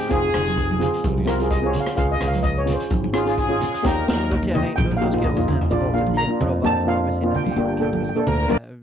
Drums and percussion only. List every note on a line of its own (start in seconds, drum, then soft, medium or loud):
0.00 closed hi-hat medium
0.10 kick loud
0.10 closed hi-hat medium
0.34 cross-stick medium
0.34 closed hi-hat medium
0.34 low conga medium
0.47 closed hi-hat medium
0.47 high conga medium
0.57 kick medium
0.57 closed hi-hat medium
0.71 high conga medium
0.81 closed hi-hat medium
0.81 low conga medium
0.94 closed hi-hat medium
1.04 kick loud
1.04 closed hi-hat medium
1.04 high conga medium
1.18 high conga medium
1.27 cross-stick medium
1.27 closed hi-hat medium
1.40 closed hi-hat medium
1.50 kick medium
1.50 closed hi-hat medium
1.73 closed hi-hat medium
1.73 low conga medium
1.86 cross-stick medium
1.86 closed hi-hat medium
1.97 kick loud
1.97 closed hi-hat medium
2.21 cross-stick medium
2.21 closed hi-hat medium
2.21 low conga medium
2.33 closed hi-hat medium
2.33 high conga medium
2.44 kick medium
2.44 closed hi-hat medium
2.67 closed hi-hat medium
2.67 low conga medium
2.80 closed hi-hat medium
2.90 kick loud
2.90 closed hi-hat medium
2.90 high conga medium
3.04 high conga medium
3.14 cross-stick medium
3.14 closed hi-hat medium
3.27 closed hi-hat medium
3.37 kick medium
3.37 closed hi-hat medium
3.61 closed hi-hat medium
3.61 low conga medium
3.74 closed hi-hat medium
3.85 kick loud
3.85 snare medium
4.08 snare medium
4.31 kick medium
4.31 high tom medium
4.43 high conga medium
4.55 high tom medium
4.55 low conga medium
4.78 kick loud
4.78 mid tom loud
4.78 high conga medium
4.78 low conga medium
4.91 mid tom medium
4.91 high conga medium
5.02 mid tom medium
5.14 mid tom medium
5.24 kick medium
5.24 mid tom medium
5.37 floor tom medium
5.48 floor tom loud
5.48 low conga medium
5.61 floor tom loud
6.07 high conga medium
6.41 low conga medium
6.65 high conga medium
7.34 low conga medium
7.46 high conga medium
7.93 high conga medium
8.27 low conga medium
8.50 high conga medium